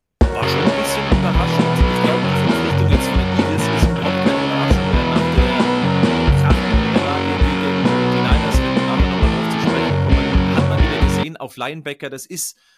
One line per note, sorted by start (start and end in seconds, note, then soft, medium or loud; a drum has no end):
0.21 0.41 F#4 loud
0.21 0.42 A#4 medium
0.21 0.42 C#5 loud
0.21 kick loud
0.21 snare loud
0.21 open hi-hat medium
0.42 0.65 F#2 medium
0.42 0.64 C#3 medium
0.42 0.65 F#3 loud
0.42 0.65 F#4 medium
0.42 0.65 A#4 medium
0.42 0.63 C#5 loud
0.65 1.10 C#3 loud
0.65 1.10 G#3 loud
0.65 0.86 C#4 loud
0.65 1.10 C#4 loud
0.65 0.86 G#4 loud
0.65 0.86 C#5 loud
0.65 snare loud
0.65 open hi-hat medium
0.87 1.08 C#4 medium
0.87 1.09 G#4 medium
0.87 1.09 C#5 medium
1.10 1.32 F#2 medium
1.10 1.33 C#3 medium
1.10 1.33 F#3 loud
1.10 1.31 C#4 medium
1.10 1.31 F#4 medium
1.10 1.31 A#4 medium
1.10 kick loud
1.10 snare loud
1.10 open hi-hat medium
1.33 1.77 E2 medium
1.33 1.77 B2 loud
1.33 1.78 E3 loud
1.33 1.74 B3 medium
1.33 1.74 E4 medium
1.33 1.75 B4 medium
1.33 kick medium
1.59 snare loud
1.59 open hi-hat medium
1.77 2.22 B2 loud
1.77 2.22 F#3 loud
1.77 2.18 B3 medium
1.77 2.23 B3 loud
1.77 2.19 F#4 medium
1.77 2.19 B4 loud
1.77 kick loud
2.04 snare loud
2.04 open hi-hat medium
2.23 2.45 F#2 medium
2.23 2.45 C#3 loud
2.23 2.45 F#3 loud
2.23 2.64 C#4 medium
2.23 2.64 F#4 medium
2.23 2.65 A#4 loud
2.46 2.67 E3 medium
2.46 2.68 B3 loud
2.46 2.68 E4 loud
2.46 snare loud
2.46 open hi-hat medium
2.66 2.87 C#3 medium
2.66 2.87 C#4 medium
2.66 2.87 F#4 medium
2.66 2.88 A#4 medium
2.70 2.87 F#2 medium
2.91 3.13 C3 medium
2.91 3.13 G3 medium
2.91 3.13 C4 loud
2.91 3.11 C#4 medium
2.91 3.11 F#4 medium
2.91 3.12 A#4 medium
2.91 kick loud
2.91 snare loud
2.95 open hi-hat medium
3.14 3.35 F#2 medium
3.14 3.35 C#3 medium
3.14 3.36 F#3 medium
3.14 3.34 C#4 medium
3.14 3.34 F#4 medium
3.14 3.34 A#4 medium
3.14 kick medium
3.36 3.54 F#2 medium
3.36 3.55 C#3 medium
3.36 3.56 C#4 loud
3.36 3.56 F#4 medium
3.36 3.57 A#4 loud
3.36 snare loud
3.36 open hi-hat medium
3.58 3.80 A2 medium
3.58 3.80 E3 loud
3.58 3.80 A3 loud
3.58 3.79 C#4 medium
3.58 3.79 F#4 medium
3.58 3.79 A#4 medium
3.82 4.01 C#4 loud
3.82 4.01 F#4 loud
3.82 4.02 A#4 loud
3.82 kick loud
3.82 snare loud
3.82 open hi-hat medium
4.03 4.24 F#2 loud
4.03 4.25 C#3 loud
4.03 4.25 F#3 loud
4.03 4.24 C#4 medium
4.03 4.24 F#4 medium
4.03 4.25 C#5 medium
4.25 4.70 C#3 loud
4.25 4.70 G#3 medium
4.25 4.45 C#4 loud
4.25 4.70 C#4 loud
4.25 4.45 G#4 loud
4.25 4.46 C#5 loud
4.25 snare loud
4.25 open hi-hat medium
4.48 4.68 C#4 medium
4.48 4.68 G#4 medium
4.48 4.69 D#5 medium
4.70 4.92 F#2 medium
4.70 4.93 C#3 medium
4.70 4.93 F#3 loud
4.70 4.90 C#4 medium
4.70 4.91 F#4 medium
4.70 4.92 A#4 medium
4.70 kick loud
4.70 snare loud
4.70 open hi-hat medium
4.91 5.37 E2 medium
4.91 5.36 B2 loud
4.91 5.37 E3 loud
4.91 5.33 B3 medium
4.91 5.34 E4 medium
4.91 5.34 B4 loud
4.91 kick medium
5.16 snare loud
5.16 open hi-hat medium
5.37 5.82 B2 medium
5.37 5.82 F#3 loud
5.37 5.78 B3 medium
5.37 5.82 B3 loud
5.37 5.78 F#4 medium
5.37 5.79 B4 medium
5.37 kick loud
5.60 snare loud
5.60 open hi-hat medium
5.82 6.04 F#2 loud
5.82 6.05 C#3 loud
5.82 6.05 F#3 loud
5.82 6.24 C#4 medium
5.82 6.24 F#4 medium
5.82 6.24 A#4 loud
6.03 6.27 E3 loud
6.03 6.27 B3 loud
6.03 6.28 E4 loud
6.03 snare loud
6.03 open hi-hat medium
6.28 6.46 F#2 medium
6.28 6.46 C#3 medium
6.28 6.48 C#4 medium
6.28 6.49 F#4 medium
6.28 6.49 A#4 medium
6.28 kick medium
6.49 6.71 B2 medium
6.49 6.71 F#3 medium
6.49 6.72 B3 loud
6.49 6.67 C#4 medium
6.49 6.67 F#4 medium
6.49 6.68 A#4 medium
6.49 kick loud
6.49 snare loud
6.49 open hi-hat medium
6.68 6.94 A2 medium
6.68 6.94 E3 loud
6.68 6.91 C#4 medium
6.68 6.91 F#4 medium
6.68 6.91 A#4 medium
6.73 6.95 A3 loud
6.73 kick medium
6.94 7.36 F#2 medium
6.94 7.37 C#3 medium
6.94 7.38 F#3 medium
6.94 7.13 C#4 loud
6.94 7.13 F#4 loud
6.94 7.15 C#5 loud
6.94 snare loud
6.94 open hi-hat medium
7.14 7.37 C#4 medium
7.14 7.36 F#4 medium
7.14 7.37 A#4 medium
7.37 7.83 F#2 medium
7.37 7.83 C#3 medium
7.37 7.83 F#3 loud
7.37 7.59 C#4 loud
7.37 7.59 F#4 medium
7.37 7.59 A#4 loud
7.37 kick loud
7.42 open hi-hat medium
7.60 7.82 C#4 medium
7.60 7.82 F#4 medium
7.60 7.82 A#4 medium
7.83 8.28 B2 loud
7.83 8.29 F#3 loud
7.83 8.04 B3 medium
7.83 8.29 B3 loud
7.83 8.04 F#4 medium
7.83 8.05 B4 medium
7.83 snare loud
7.83 open hi-hat medium
8.05 8.27 B3 medium
8.05 8.27 F#4 medium
8.05 8.28 B4 medium
8.28 8.51 A2 medium
8.28 8.51 E3 medium
8.28 8.52 A3 loud
8.28 8.50 C#4 medium
8.28 8.50 F#4 medium
8.28 8.51 A#4 medium
8.28 kick medium
8.28 open hi-hat medium
8.52 8.97 C3 medium
8.52 8.97 G3 medium
8.52 8.98 C4 loud
8.52 8.94 C4 medium
8.52 8.95 G4 medium
8.52 8.95 C5 medium
8.52 kick loud
8.76 snare loud
8.76 open hi-hat medium
8.97 9.18 F#3 medium
8.97 9.19 C#4 medium
8.97 9.18 C#4 medium
8.97 9.18 F#4 medium
8.97 9.19 F#4 loud
8.97 9.18 A#4 loud
8.97 kick loud
9.19 9.63 A2 medium
9.19 9.62 E3 medium
9.19 9.65 A3 loud
9.19 9.40 A3 loud
9.19 9.41 E4 medium
9.19 9.42 A4 loud
9.19 kick loud
9.19 open hi-hat medium
9.41 9.63 A3 medium
9.41 9.63 E4 medium
9.41 9.64 G#4 medium
9.63 9.86 E3 medium
9.63 9.88 B3 loud
9.63 9.88 E4 loud
9.67 9.86 C#4 medium
9.67 9.87 F#4 medium
9.67 9.88 A#4 loud
9.67 snare loud
9.67 open hi-hat medium
9.86 10.06 F#2 medium
9.86 10.06 C#3 medium
9.86 10.09 C#4 medium
9.86 10.09 F#4 medium
9.86 10.10 A#4 medium
10.09 10.31 C#3 loud
10.09 10.33 G#3 medium
10.09 10.33 C#4 loud
10.09 10.31 C#4 medium
10.09 10.31 F#4 medium
10.09 kick loud
10.09 open hi-hat soft
10.14 10.31 A#4 medium
10.31 10.52 F#2 medium
10.31 10.53 C#3 medium
10.31 10.56 F#3 loud
10.31 10.54 C#4 loud
10.31 10.54 F#4 medium
10.31 10.54 A#4 loud
10.31 kick medium
10.54 10.73 F#2 medium
10.54 10.74 C#3 medium
10.58 10.78 C#4 loud
10.58 10.78 F#4 loud
10.58 10.79 C#5 loud
10.58 snare loud
10.58 open hi-hat medium
10.77 11.00 A2 medium
10.77 11.01 E3 medium
10.77 11.01 A3 medium
10.77 11.00 C#4 medium
10.77 11.00 F#4 medium
10.77 11.00 A#4 loud
10.77 kick loud
11.00 11.23 F#2 medium
11.00 11.23 C#3 medium
11.00 11.23 F#3 medium
11.00 11.23 C#4 loud
11.00 11.23 F#4 medium
11.00 11.23 A#4 loud
11.00 kick loud
11.00 open hi-hat medium